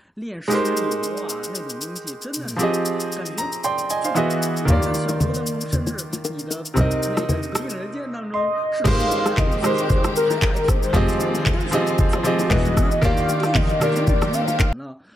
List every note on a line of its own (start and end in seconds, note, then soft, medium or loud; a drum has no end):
0.48 2.54 G#3 medium
0.48 2.55 D#4 medium
0.48 2.56 G4 medium
0.48 shaker medium
0.53 2.57 A#4 medium
0.53 2.57 C5 medium
0.65 shaker soft
0.77 shaker medium
0.91 shaker medium
1.03 shaker medium
1.17 shaker soft
1.29 shaker medium
1.44 shaker soft
1.55 shaker medium
1.69 shaker soft
1.81 shaker medium
1.96 shaker medium
2.07 shaker medium
2.22 shaker soft
2.34 shaker medium
2.48 shaker medium
2.56 4.11 F3 medium
2.56 4.12 C4 medium
2.56 4.13 G4 medium
2.56 shaker medium
2.62 4.14 G#4 medium
2.62 3.64 D#5 medium
2.74 shaker medium
2.85 shaker medium
3.00 shaker medium
3.12 shaker medium
3.26 shaker soft
3.38 3.62 A#5 medium
3.38 shaker medium
3.52 shaker soft
3.64 3.89 D5 medium
3.64 3.89 G5 medium
3.64 3.88 C6 medium
3.64 shaker medium
3.78 shaker soft
3.90 4.04 D#5 medium
3.90 4.14 G#5 medium
3.90 shaker medium
4.04 4.30 C5 medium
4.04 4.29 F5 medium
4.04 shaker medium
4.15 4.67 E3 medium
4.15 4.68 B3 medium
4.15 4.68 F#4 medium
4.15 4.69 G#4 medium
4.15 4.69 D#5 medium
4.15 4.65 E5 medium
4.15 shaker medium
4.30 shaker soft
4.43 shaker medium
4.57 shaker medium
4.65 4.76 D#2 medium
4.65 6.71 D#3 medium
4.65 6.72 A#3 medium
4.65 6.73 F4 medium
4.65 low conga medium
4.65 shaker medium
4.70 6.74 G4 medium
4.70 6.75 D5 medium
4.82 shaker medium
4.94 low bongo medium
4.94 shaker medium
5.09 high bongo medium
5.09 low bongo medium
5.09 shaker medium
5.20 high bongo medium
5.20 low conga medium
5.20 shaker medium
5.34 shaker soft
5.47 shaker medium
5.61 shaker medium
5.72 low conga medium
5.72 shaker medium
5.87 low bongo medium
5.87 shaker soft
5.99 shaker medium
6.13 low bongo medium
6.13 shaker medium
6.25 high bongo medium
6.25 shaker medium
6.39 shaker soft
6.51 high bongo medium
6.51 shaker medium
6.65 shaker medium
6.74 6.85 C2 medium
6.74 8.80 C3 medium
6.74 8.81 C4 medium
6.74 8.82 D#4 medium
6.74 low conga medium
6.74 shaker medium
6.79 8.83 A#4 medium
6.79 8.83 D#5 medium
6.91 shaker medium
7.03 shaker medium
7.17 cross-stick medium
7.17 high bongo soft
7.17 low bongo medium
7.17 shaker medium
7.29 high bongo medium
7.29 low conga medium
7.29 shaker medium
7.43 shaker soft
7.55 cross-stick loud
7.55 shaker medium
7.70 shaker medium
8.34 8.88 D#5 loud
8.34 8.82 C6 medium
8.84 8.93 G#1 medium
8.84 12.47 D#3 medium
8.84 9.49 G#3 loud
8.84 12.99 G#3 medium
8.84 10.92 C4 medium
8.84 9.49 D#4 medium
8.84 10.92 G4 medium
8.84 9.49 G4 medium
8.84 9.50 A#4 medium
8.84 9.50 C5 loud
8.84 9.40 F5 loud
8.84 kick loud
8.84 crash medium
8.84 low conga medium
8.84 shaker medium
9.00 shaker medium
9.11 low bongo medium
9.11 shaker medium
9.26 cross-stick medium
9.26 high bongo soft
9.26 shaker medium
9.37 9.66 D#5 loud
9.37 kick medium
9.37 clap medium
9.37 high bongo medium
9.37 low conga medium
9.37 shaker medium
9.52 shaker soft
9.62 10.47 G#3 medium
9.62 10.48 D#4 medium
9.62 10.48 G4 medium
9.62 10.48 A#4 medium
9.62 9.90 C5 loud
9.62 10.49 C5 medium
9.62 cross-stick loud
9.62 shaker medium
9.78 shaker medium
9.90 10.02 C5 medium
9.90 kick loud
9.90 low conga medium
9.90 shaker medium
10.04 cross-stick loud
10.04 low bongo medium
10.04 shaker soft
10.16 10.70 A#4 loud
10.16 shaker medium
10.30 low bongo medium
10.30 shaker medium
10.42 kick medium
10.42 clap medium
10.42 high bongo medium
10.42 shaker medium
10.56 shaker soft
10.68 11.73 C5 loud
10.68 kick medium
10.68 cross-stick medium
10.68 high bongo medium
10.68 shaker medium
10.83 shaker medium
10.93 11.02 F1 medium
10.93 11.57 F3 loud
10.93 11.58 C4 medium
10.93 12.49 C4 medium
10.93 12.49 F4 medium
10.93 11.58 G4 loud
10.93 11.59 G#4 medium
10.93 11.59 D#5 loud
10.93 kick loud
10.93 low conga medium
10.93 shaker medium
11.09 shaker medium
11.20 low bongo medium
11.20 shaker medium
11.35 high bongo medium
11.35 shaker medium
11.46 kick loud
11.46 clap medium
11.46 high bongo medium
11.46 low conga medium
11.46 shaker medium
11.60 shaker soft
11.71 12.15 F3 loud
11.71 12.15 C4 medium
11.71 12.15 G4 medium
11.71 12.16 G#4 medium
11.71 12.16 D#5 loud
11.71 shaker medium
11.87 shaker medium
11.98 kick loud
11.98 low conga medium
11.98 shaker medium
12.13 cross-stick loud
12.13 low bongo medium
12.13 shaker soft
12.23 12.50 F3 medium
12.23 12.51 C4 medium
12.23 12.51 G4 medium
12.23 12.50 G#4 medium
12.23 12.51 D#5 loud
12.23 shaker medium
12.39 low bongo medium
12.39 shaker medium
12.49 12.59 E1 medium
12.49 12.93 E3 medium
12.49 12.93 B3 medium
12.49 13.02 B3 medium
12.49 14.73 D#4 medium
12.49 13.02 E4 medium
12.49 12.94 F#4 medium
12.49 12.94 G#4 medium
12.49 13.05 D#5 loud
12.49 12.95 D#5 medium
12.49 kick medium
12.49 clap medium
12.49 high bongo medium
12.49 shaker medium
12.65 shaker soft
12.77 kick loud
12.77 cross-stick medium
12.77 high bongo medium
12.77 shaker medium
12.91 shaker medium
13.01 13.11 D#2 medium
13.01 13.66 D#3 loud
13.01 13.66 A#3 medium
13.01 14.73 A#3 medium
13.01 14.73 D4 medium
13.01 13.67 F4 loud
13.01 14.73 G4 medium
13.01 13.67 G4 medium
13.01 13.68 D5 loud
13.01 13.57 F5 loud
13.01 kick loud
13.01 low conga medium
13.01 shaker medium
13.17 shaker medium
13.29 low bongo medium
13.29 shaker medium
13.43 cross-stick medium
13.43 high bongo medium
13.43 shaker medium
13.55 13.83 D#5 loud
13.55 kick medium
13.55 clap medium
13.55 high bongo medium
13.55 low conga medium
13.55 shaker medium
13.69 shaker soft
13.80 14.65 D#3 medium
13.80 14.65 A#3 medium
13.80 14.65 F4 medium
13.80 14.66 G4 medium
13.80 14.66 A#4 medium
13.80 14.07 D5 medium
13.80 cross-stick loud
13.80 shaker medium
13.96 shaker medium
14.07 14.35 D5 loud
14.07 kick loud
14.07 low conga medium
14.07 shaker medium
14.22 cross-stick loud
14.22 low bongo medium
14.22 shaker soft
14.33 14.73 F5 loud
14.33 shaker medium
14.48 low bongo medium
14.48 shaker medium
14.59 kick medium
14.59 clap medium
14.59 high bongo medium
14.59 shaker medium